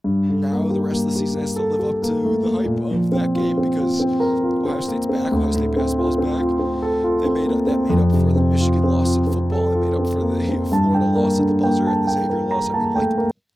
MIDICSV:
0, 0, Header, 1, 2, 480
1, 0, Start_track
1, 0, Key_signature, -2, "minor"
1, 0, Tempo, 884956
1, 28, Time_signature, 3, 2, 24, 8
1, 1947, Tempo, 865801
1, 4347, Tempo, 894188
1, 4827, Tempo, 930233
1, 6267, Tempo, 883652
1, 7195, End_track
2, 0, Start_track
2, 0, Title_t, "Grand piano"
2, 0, Program_c, 0, 0
2, 24, Note_on_c, 0, 43, 37
2, 111, Control_c, 0, 64, 127
2, 160, Note_on_c, 0, 50, 28
2, 282, Note_on_c, 0, 58, 30
2, 347, Note_off_c, 0, 50, 0
2, 381, Note_on_c, 0, 67, 32
2, 468, Note_off_c, 0, 58, 0
2, 498, Note_on_c, 0, 58, 30
2, 576, Note_off_c, 0, 67, 0
2, 626, Note_on_c, 0, 67, 31
2, 695, Note_off_c, 0, 58, 0
2, 730, Note_on_c, 0, 58, 29
2, 818, Note_off_c, 0, 67, 0
2, 847, Note_on_c, 0, 69, 42
2, 930, Note_off_c, 0, 58, 0
2, 973, Note_on_c, 0, 67, 29
2, 1050, Note_off_c, 0, 69, 0
2, 1098, Note_on_c, 0, 58, 33
2, 1173, Note_off_c, 0, 67, 0
2, 1219, Note_on_c, 0, 57, 31
2, 1296, Note_off_c, 0, 58, 0
2, 1325, Note_on_c, 0, 58, 32
2, 1345, Note_off_c, 0, 57, 0
2, 1437, Note_on_c, 0, 46, 42
2, 1447, Note_off_c, 0, 43, 0
2, 1458, Note_off_c, 0, 58, 0
2, 1480, Control_c, 0, 64, 0
2, 1564, Control_c, 0, 64, 127
2, 1578, Note_on_c, 0, 53, 29
2, 1691, Note_on_c, 0, 60, 33
2, 1775, Note_off_c, 0, 53, 0
2, 1817, Note_on_c, 0, 65, 36
2, 1890, Note_off_c, 0, 60, 0
2, 1940, Note_on_c, 0, 60, 37
2, 2013, Note_off_c, 0, 65, 0
2, 2060, Note_on_c, 0, 65, 36
2, 2135, Note_off_c, 0, 60, 0
2, 2173, Note_on_c, 0, 60, 34
2, 2254, Note_off_c, 0, 65, 0
2, 2285, Note_on_c, 0, 70, 47
2, 2369, Note_off_c, 0, 60, 0
2, 2414, Note_on_c, 0, 65, 35
2, 2485, Note_off_c, 0, 70, 0
2, 2537, Note_on_c, 0, 60, 37
2, 2609, Note_off_c, 0, 65, 0
2, 2661, Note_on_c, 0, 58, 33
2, 2732, Note_off_c, 0, 60, 0
2, 2780, Note_on_c, 0, 60, 36
2, 2783, Note_off_c, 0, 58, 0
2, 2865, Note_off_c, 0, 46, 0
2, 2904, Note_off_c, 0, 60, 0
2, 2905, Note_on_c, 0, 38, 47
2, 2915, Control_c, 0, 64, 0
2, 3013, Control_c, 0, 64, 127
2, 3028, Note_on_c, 0, 45, 35
2, 3153, Note_on_c, 0, 60, 36
2, 3220, Note_off_c, 0, 45, 0
2, 3273, Note_on_c, 0, 65, 38
2, 3340, Note_off_c, 0, 60, 0
2, 3384, Note_on_c, 0, 60, 37
2, 3458, Note_off_c, 0, 65, 0
2, 3502, Note_on_c, 0, 65, 37
2, 3573, Note_off_c, 0, 60, 0
2, 3612, Note_on_c, 0, 60, 34
2, 3692, Note_off_c, 0, 65, 0
2, 3740, Note_on_c, 0, 69, 47
2, 3808, Note_off_c, 0, 60, 0
2, 3857, Note_on_c, 0, 65, 36
2, 3933, Note_off_c, 0, 69, 0
2, 3973, Note_on_c, 0, 60, 36
2, 4053, Note_off_c, 0, 65, 0
2, 4090, Note_on_c, 0, 58, 34
2, 4172, Note_off_c, 0, 60, 0
2, 4208, Note_on_c, 0, 60, 37
2, 4219, Note_off_c, 0, 58, 0
2, 4326, Note_off_c, 0, 38, 0
2, 4335, Note_on_c, 0, 41, 47
2, 4340, Note_off_c, 0, 60, 0
2, 4359, Control_c, 0, 64, 0
2, 4456, Control_c, 0, 64, 127
2, 4460, Note_on_c, 0, 48, 35
2, 4581, Note_on_c, 0, 60, 37
2, 4656, Note_off_c, 0, 48, 0
2, 4715, Note_on_c, 0, 65, 38
2, 4777, Note_off_c, 0, 60, 0
2, 4840, Note_on_c, 0, 60, 35
2, 4901, Note_off_c, 0, 65, 0
2, 4947, Note_on_c, 0, 65, 36
2, 5021, Note_off_c, 0, 60, 0
2, 5064, Note_on_c, 0, 60, 35
2, 5136, Note_off_c, 0, 65, 0
2, 5191, Note_on_c, 0, 69, 46
2, 5256, Note_off_c, 0, 60, 0
2, 5308, Note_on_c, 0, 65, 30
2, 5381, Note_off_c, 0, 69, 0
2, 5432, Note_on_c, 0, 60, 30
2, 5504, Note_off_c, 0, 65, 0
2, 5550, Note_on_c, 0, 58, 30
2, 5631, Note_off_c, 0, 60, 0
2, 5676, Note_off_c, 0, 58, 0
2, 5690, Note_on_c, 0, 60, 31
2, 5770, Note_off_c, 0, 41, 0
2, 5804, Note_off_c, 0, 60, 0
2, 5807, Control_c, 0, 64, 0
2, 5809, Note_on_c, 0, 43, 46
2, 5815, Note_on_c, 0, 81, 42
2, 5897, Control_c, 0, 64, 127
2, 5927, Note_on_c, 0, 79, 36
2, 5928, Note_on_c, 0, 50, 29
2, 5996, Note_off_c, 0, 81, 0
2, 6035, Note_on_c, 0, 70, 39
2, 6039, Note_on_c, 0, 58, 35
2, 6111, Note_off_c, 0, 50, 0
2, 6111, Note_off_c, 0, 79, 0
2, 6154, Note_on_c, 0, 50, 39
2, 6222, Note_off_c, 0, 70, 0
2, 6224, Note_off_c, 0, 58, 0
2, 6283, Note_on_c, 0, 79, 38
2, 6285, Note_on_c, 0, 58, 37
2, 6341, Note_off_c, 0, 50, 0
2, 6411, Note_on_c, 0, 81, 36
2, 6467, Note_off_c, 0, 79, 0
2, 6468, Note_off_c, 0, 58, 0
2, 6522, Note_on_c, 0, 58, 35
2, 6522, Note_on_c, 0, 79, 38
2, 6590, Note_off_c, 0, 81, 0
2, 6644, Note_on_c, 0, 70, 37
2, 6705, Note_off_c, 0, 58, 0
2, 6705, Note_off_c, 0, 79, 0
2, 6759, Note_on_c, 0, 82, 50
2, 6827, Note_off_c, 0, 70, 0
2, 6882, Note_on_c, 0, 58, 34
2, 6883, Note_on_c, 0, 81, 38
2, 6945, Note_off_c, 0, 82, 0
2, 7000, Note_on_c, 0, 57, 33
2, 7001, Note_on_c, 0, 79, 40
2, 7068, Note_off_c, 0, 58, 0
2, 7068, Note_off_c, 0, 81, 0
2, 7115, Note_off_c, 0, 57, 0
2, 7122, Note_on_c, 0, 70, 38
2, 7123, Note_on_c, 0, 58, 35
2, 7187, Note_off_c, 0, 79, 0
2, 7195, Note_off_c, 0, 43, 0
2, 7195, Note_off_c, 0, 58, 0
2, 7195, Note_off_c, 0, 70, 0
2, 7195, End_track
0, 0, End_of_file